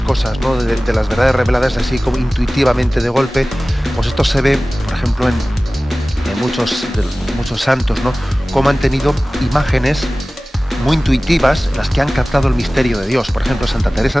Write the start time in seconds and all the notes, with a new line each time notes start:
Already playing: A1
0.08 kick, closed hi-hat, ride
0.17 cross-stick, tambourine
0.26 F#1, closed hi-hat, ride, tambourine
0.43 snare, closed hi-hat, ride
0.51 snare
0.60 closed hi-hat, ride, tambourine
0.69 snare, closed hi-hat
0.77 cross-stick, closed hi-hat, ride
0.86 tambourine
0.94 kick, snare, closed hi-hat, ride, tambourine
1.03 snare
1.11 F#2, snare, closed hi-hat, open hi-hat
1.20 kick, cross-stick, closed hi-hat, tambourine
1.28 closed hi-hat, ride, tambourine
1.37 cross-stick, closed hi-hat
1.46 E1, kick, closed hi-hat, ride
1.54 cross-stick, snare, tambourine
1.63 closed hi-hat, ride, tambourine
1.71 snare
1.80 snare, closed hi-hat, ride
1.97 G#1, closed hi-hat, ride, tambourine
2.06 snare, closed hi-hat
2.14 E1, cross-stick, closed hi-hat, ride
2.31 kick, closed hi-hat, ride, tambourine
2.48 D2, snare, closed hi-hat, ride
2.57 cross-stick, closed hi-hat
2.66 G#1, closed hi-hat, ride, tambourine
2.74 snare
2.83 kick, closed hi-hat, ride
2.91 cross-stick, tambourine
3.00 closed hi-hat, ride, tambourine
3.17 snare, closed hi-hat, ride
3.26 snare
3.34 closed hi-hat, ride, tambourine
3.43 snare, closed hi-hat
3.51 E1, cross-stick, snare, closed hi-hat, ride
3.60 snare, ride, tambourine
3.69 D2, kick, snare, closed hi-hat, ride, tambourine
3.77 snare
3.86 snare, closed hi-hat, open hi-hat
3.94 kick, cross-stick, closed hi-hat, tambourine
4.03 closed hi-hat, ride, tambourine
4.11 cross-stick, closed hi-hat
4.20 E1, kick, closed hi-hat, ride
4.28 cross-stick, snare, tambourine
4.37 closed hi-hat, ride, tambourine
4.46 snare
4.54 snare, closed hi-hat, ride
4.71 G#1, closed hi-hat, ride, tambourine
4.80 snare, closed hi-hat
4.88 E1, cross-stick, closed hi-hat, ride
5.06 kick, snare, closed hi-hat, open hi-hat, tambourine
5.23 D2, snare, closed hi-hat, ride
5.31 cross-stick, snare, closed hi-hat, open hi-hat
5.40 G#1, snare, closed hi-hat, ride, tambourine
5.57 kick, closed hi-hat, ride
5.66 cross-stick, tambourine
5.74 D2, closed hi-hat, ride, tambourine
5.91 snare, closed hi-hat, ride
6.00 snare, tambourine
6.08 kick, closed hi-hat, ride, tambourine
6.17 snare, closed hi-hat
6.26 snare, closed hi-hat, ride
6.34 snare, tambourine
6.43 closed hi-hat, tambourine
6.49 snare
6.60 snare, closed hi-hat, open hi-hat
6.68 snare, closed hi-hat, tambourine
6.77 closed hi-hat, ride, tambourine
6.83 snare, closed hi-hat
6.94 F#1, kick, closed hi-hat, crash, ride
7.03 cross-stick, snare
7.11 closed hi-hat, ride, tambourine
7.20 snare
7.29 snare, closed hi-hat, ride, tambourine
7.46 closed hi-hat, ride, tambourine
7.54 snare, closed hi-hat, tambourine
7.63 cross-stick, closed hi-hat, ride
7.71 tambourine
7.80 F#1, kick, closed hi-hat, ride, tambourine
7.97 snare, closed hi-hat, ride
8.06 cross-stick, closed hi-hat
8.14 open hi-hat, ride, tambourine
8.23 snare
8.31 F#1, kick, closed hi-hat, ride
8.40 cross-stick
8.49 closed hi-hat, ride, tambourine
8.66 snare, closed hi-hat, ride, tambourine
8.74 snare
8.83 F#1, kick, closed hi-hat, ride, tambourine
8.91 closed hi-hat, tambourine
9.00 cross-stick, snare, closed hi-hat, ride
9.09 snare, ride, tambourine
9.17 kick, snare, closed hi-hat, ride, tambourine
9.26 snare
9.34 G#1, snare, closed hi-hat, open hi-hat
9.43 kick, cross-stick, closed hi-hat
9.51 open hi-hat, ride, tambourine
9.60 cross-stick, closed hi-hat
9.69 F#1, kick, closed hi-hat, ride
9.77 cross-stick, snare
9.86 closed hi-hat, ride, tambourine
9.94 snare
10.03 snare, closed hi-hat, ride, tambourine
10.20 closed hi-hat, ride, tambourine
10.29 snare, closed hi-hat, tambourine
10.37 cross-stick, closed hi-hat, ride
10.46 tambourine
10.54 F#1, kick, closed hi-hat, ride, tambourine
10.71 snare, closed hi-hat, ride
10.80 cross-stick, closed hi-hat
10.88 snare, open hi-hat, ride, tambourine
11.06 F#1, kick, closed hi-hat, ride
11.14 cross-stick
11.23 closed hi-hat, ride, tambourine
11.40 snare, closed hi-hat, ride, tambourine
11.49 snare
11.57 F#1, kick, closed hi-hat, ride, tambourine
11.66 closed hi-hat, tambourine
11.74 cross-stick, closed hi-hat, ride
11.83 tambourine
11.91 kick, snare, closed hi-hat, ride, tambourine
12.00 snare
12.09 F#1, snare, closed hi-hat, open hi-hat
12.17 kick, cross-stick, closed hi-hat
12.26 open hi-hat, ride, tambourine
12.34 cross-stick, closed hi-hat
12.43 E1, kick, closed hi-hat, ride
12.51 cross-stick, snare
12.60 closed hi-hat, ride, tambourine
12.69 snare
12.77 snare, closed hi-hat, ride, tambourine
12.94 closed hi-hat, ride, tambourine
13.03 snare, closed hi-hat, tambourine
13.11 cross-stick, closed hi-hat, ride
13.20 tambourine
13.29 E1, kick, closed hi-hat, ride, tambourine
13.46 snare, closed hi-hat, ride
13.54 cross-stick, closed hi-hat
13.63 open hi-hat, ride, tambourine
13.71 snare
13.80 E1, kick, closed hi-hat, ride
13.89 cross-stick
13.97 closed hi-hat, ride, tambourine